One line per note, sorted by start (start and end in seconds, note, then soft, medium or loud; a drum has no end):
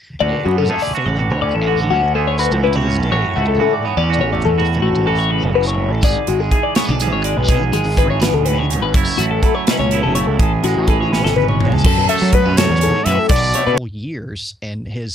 0.20 0.32 D2 medium
0.20 1.65 D3 medium
0.20 0.70 F#4 medium
0.20 0.45 D5 medium
0.45 0.68 F#2 medium
0.45 0.58 B3 medium
0.45 0.57 F#4 medium
0.58 1.42 C#4 soft
0.58 0.69 A4 medium
0.69 2.15 A3 medium
0.69 0.94 G#4 soft
0.69 0.82 A4 medium
0.82 0.94 D5 medium
0.94 1.19 F#4 medium
0.94 1.06 C#5 medium
1.06 1.31 A1 medium
1.06 1.30 D5 medium
1.18 1.67 A2 medium
1.18 1.67 F#4 medium
1.30 1.53 D2 medium
1.30 1.42 C#5 medium
1.42 1.69 C#4 soft
1.42 1.54 D5 medium
1.55 1.88 A1 medium
1.55 1.79 A4 medium
1.66 3.12 D3 medium
1.66 2.16 F#4 medium
1.90 2.02 D2 medium
1.90 2.87 C#4 medium
1.90 2.15 F#4 medium
2.03 2.48 D2 medium
2.15 3.35 A3 medium
2.15 2.39 G#4 medium
2.15 2.27 A4 medium
2.27 2.39 C#5 medium
2.39 2.63 F#4 medium
2.39 2.52 B4 medium
2.51 2.99 C#2 medium
2.51 2.63 A4 medium
2.63 3.09 A2 medium
2.63 2.76 E4 medium
2.63 2.75 B4 medium
2.75 3.10 F#4 soft
2.75 3.00 C#5 medium
2.87 3.85 C#4 medium
2.99 3.11 B1 medium
2.99 3.12 A4 medium
3.10 3.23 A1 loud
3.10 4.08 A2 medium
3.10 3.59 F#4 medium
3.10 3.36 C#5 medium
3.36 3.59 C#2 medium
3.36 4.33 A3 medium
3.36 3.48 F#4 medium
3.48 3.60 A4 medium
3.59 4.61 E3 medium
3.59 4.09 F#4 medium
3.59 3.73 A4 medium
3.73 3.86 D5 medium
3.85 3.97 B3 medium
3.85 3.97 C#5 medium
3.97 4.22 E2 medium
3.97 4.58 C#4 soft
3.97 4.21 D5 medium
4.09 4.58 E2 medium
4.09 4.55 F#4 medium
4.21 4.44 A1 medium
4.21 4.32 C#5 medium
4.33 4.55 A3 medium
4.33 4.45 D5 medium
4.45 4.79 E2 medium
4.45 4.70 A4 medium
4.58 5.29 A2 medium
4.58 5.06 F#4 medium
4.82 4.93 A1 medium
4.82 6.01 A3 medium
4.82 5.06 F#4 medium
4.95 5.39 A1 medium
5.06 6.51 E3 medium
5.06 6.01 F#4 medium
5.06 5.19 A4 medium
5.19 5.31 C#5 medium
5.30 5.53 C#3 medium
5.30 5.43 B4 medium
5.43 5.92 F#1 medium
5.43 5.55 A4 medium
5.54 5.78 B2 medium
5.54 5.67 B4 medium
5.67 5.92 C#5 medium
5.78 6.03 A2 medium
5.92 6.03 A1 medium
5.92 6.04 A4 medium
6.03 6.15 G#1 medium
6.03 7.00 G#2 medium
6.03 6.52 G#4 medium
6.03 6.28 D5 medium
6.03 kick loud
6.03 closed hi-hat medium
6.27 6.50 G#1 medium
6.27 7.24 G#3 medium
6.27 6.40 F#4 medium
6.27 closed hi-hat medium
6.40 6.51 G#4 medium
6.51 7.97 E3 medium
6.51 6.64 G#4 medium
6.51 7.00 G#4 medium
6.51 kick medium
6.51 closed hi-hat soft
6.63 6.76 D5 medium
6.75 6.88 B3 medium
6.75 6.87 C#5 medium
6.75 snare medium
6.75 closed hi-hat medium
6.88 7.13 B1 medium
6.88 7.49 D4 soft
6.88 7.12 D5 medium
7.00 7.46 G#2 medium
7.00 7.47 G#4 soft
7.00 closed hi-hat medium
7.13 7.36 G#1 medium
7.13 7.24 C#5 medium
7.24 7.46 G#3 medium
7.24 7.37 D5 medium
7.24 closed hi-hat medium
7.37 7.71 B1 medium
7.37 7.61 B4 medium
7.48 8.69 G#2 medium
7.48 7.97 G#4 medium
7.48 kick loud
7.48 closed hi-hat medium
7.73 7.85 G#1 medium
7.73 8.92 G#3 medium
7.73 7.98 G#4 medium
7.73 closed hi-hat medium
7.85 8.30 G#1 medium
7.97 8.98 E3 medium
7.97 8.92 G#4 soft
7.97 8.10 B4 medium
7.97 kick medium
7.97 closed hi-hat medium
8.10 8.22 C#5 medium
8.21 8.45 B2 medium
8.21 8.34 B4 medium
8.21 snare medium
8.21 closed hi-hat medium
8.33 8.82 D2 medium
8.33 8.45 A4 medium
8.45 8.70 A2 medium
8.45 8.58 B4 medium
8.45 closed hi-hat medium
8.58 8.82 C#5 medium
8.70 8.94 G#2 medium
8.70 closed hi-hat medium
8.82 8.94 G#1 medium
8.82 8.94 B4 medium
8.94 9.06 F#1 medium
8.94 10.37 F#2 medium
8.94 9.44 E4 medium
8.94 9.19 C#5 medium
8.94 kick loud
8.94 closed hi-hat medium
9.18 9.41 A1 medium
9.18 10.16 A3 medium
9.18 9.30 F#4 medium
9.18 closed hi-hat medium
9.31 9.42 A4 medium
9.43 10.37 F#3 medium
9.43 9.92 E4 soft
9.43 9.55 A4 medium
9.43 kick medium
9.43 closed hi-hat soft
9.55 9.67 C#5 medium
9.67 11.12 C#4 medium
9.67 9.79 B4 medium
9.67 snare loud
9.67 closed hi-hat medium
9.79 10.05 C#2 medium
9.79 10.03 C#5 medium
9.91 10.37 C#3 medium
9.91 10.40 E4 medium
9.91 closed hi-hat medium
10.03 10.26 F#1 medium
10.03 10.15 A4 medium
10.15 10.43 A3 medium
10.15 10.27 C#5 medium
10.15 closed hi-hat medium
10.27 10.39 C#2 medium
10.27 10.52 A4 medium
10.39 10.62 A1 medium
10.39 11.36 A2 medium
10.39 10.88 G#4 medium
10.39 kick medium
10.39 closed hi-hat medium
10.64 10.75 A1 medium
10.64 11.59 G#3 medium
10.64 10.88 F#4 medium
10.64 closed hi-hat medium
10.77 11.21 A1 medium
10.88 11.83 E3 medium
10.88 11.37 G#4 medium
10.88 11.00 A4 medium
10.88 kick medium
10.88 closed hi-hat soft
11.01 11.12 C#5 medium
11.12 11.82 C#4 medium
11.12 11.24 B4 medium
11.12 snare soft
11.24 11.73 G#1 medium
11.24 11.36 A4 medium
11.24 snare medium
11.36 11.85 E2 medium
11.36 11.49 B4 medium
11.36 11.83 B4 soft
11.36 high tom medium
11.48 11.73 C#5 medium
11.48 mid tom medium
11.61 11.82 G#3 soft
11.61 mid tom medium
11.72 11.84 C#2 medium
11.72 11.85 A4 medium
11.72 floor tom medium
11.84 12.07 F#2 medium
11.84 12.57 F#2 medium
11.84 12.09 A4 medium
11.84 kick loud
11.84 crash loud
12.09 13.33 A3 medium
12.09 12.35 A4 medium
12.09 12.22 E5 medium
12.09 closed hi-hat medium
12.22 12.44 F#3 medium
12.22 12.34 C#5 medium
12.33 12.46 B3 medium
12.33 12.59 B4 medium
12.33 12.58 B4 medium
12.33 kick medium
12.33 closed hi-hat medium
12.46 12.68 F#2 medium
12.46 13.30 C#4 soft
12.57 12.82 F#2 medium
12.57 12.71 A4 medium
12.57 13.06 C#5 medium
12.57 snare loud
12.57 closed hi-hat medium
12.70 12.92 E2 medium
12.70 12.83 B4 medium
12.81 13.06 G#2 medium
12.81 13.07 A4 medium
12.81 closed hi-hat medium
13.05 13.17 F#2 medium
13.05 13.30 A2 medium
13.05 13.19 B4 medium
13.05 13.29 E5 medium
13.05 closed hi-hat medium
13.19 13.31 A4 medium
13.29 13.52 B1 medium
13.29 13.78 B2 medium
13.29 13.78 D5 medium
13.29 13.54 D5 medium
13.29 kick loud
13.29 closed hi-hat medium
13.54 13.78 A3 medium
13.54 13.66 C#5 medium
13.54 closed hi-hat medium
13.67 13.78 B2 medium
13.67 13.78 B4 medium